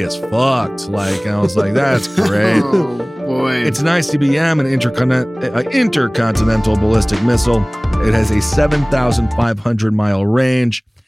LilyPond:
<<
  \new Staff \with { instrumentName = "Felt piano" } { \time 4/4 \key d \dorian \tempo 4 = 152 d''8 a'4 g'8. a'8 b'8. c''8 | d''8 a'4 g'8. a'8 f'16 g'8 a'8 | d''8 a'4 g'8. a'8 b'8. c''8 | d''8 a'4 g'8. a'8 f'16 g'8 a'8 |
d'''8 a''4 g''8. a''8 b''8. c'''8 | d'''8 a''4 g''8. a''8 f''16 g''8 a''8 | }
  \new Staff \with { instrumentName = "Grand piano" } { \time 4/4 \key d \dorian <f d' a'>4~ <f d' a'>16 r16 <f d' a'>16 <f d' a'>8 r16 <f d' a'>4~ <f d' a'>16 r16 | <f d' a'>8 r16 <f d' a'>8 r16 <f d' a'>8. r16 <f d' a'>4~ <f d' a'>16 r16 | <f d' a'>4~ <f d' a'>16 r16 <f d' a'>16 <f d' a'>8 r16 <f d' c''>4~ <f d' c''>16 r16 | <f d' a'>8 r16 <f d' a'>8 r16 <f d' a'>8. r16 <f d' a'>4~ <f d' a'>16 r16 |
<f d' a'>4~ <f d' a'>16 r16 <f d' a'>16 <f d'>8 r16 <f d' a'>4~ <f d' a'>16 r16 | <f d' a'>8 r16 <f d' a'>8 r16 <f d' a'>8. r16 <f d' a'>4~ <f d' a'>16 r16 | }
  \new Staff \with { instrumentName = "Accordion" } { \time 4/4 \key d \dorian r1 | r1 | r1 | r1 |
<d a f'>1~ | <d a f'>1 | }
  \new Staff \with { instrumentName = "String section" } { \clef bass \time 4/4 \key d \dorian r1 | r1 | r1 | r1 |
<d, a, f>4 r2. | r1 | }
  \new Staff \with { instrumentName = "808-style bass" } { \clef bass \time 4/4 \key d \dorian r1 | r1 | r1 | r1 |
d,,8. d,8. d,,8 r8 f,,8. r8 d,,16 | d,,8 d,4 d,,4. d,8. r16 | }
  \new DrumStaff \with { instrumentName = "Drums" } \drummode { \time 4/4 r4 r4 r4 r4 | r4 r4 r4 r4 | r4 r4 r4 r4 | r4 r4 r4 r4 |
<cymc hh bd>4 hh8 <hh bd>8 <hc hh sn>8 <hh bd>16 hh16 hh8 hh16 bd16 | <hh bd>8. sn16 hh8 bd8 <hc hh sn>8 hh8 <hh bd>8 hh8 | }
>>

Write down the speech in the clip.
is fucked." Like I was like, "That's great." Oh boy. It's an ICBM, an intercon- uh, intercontinental ballistic missile. It has a 7,500 mile range,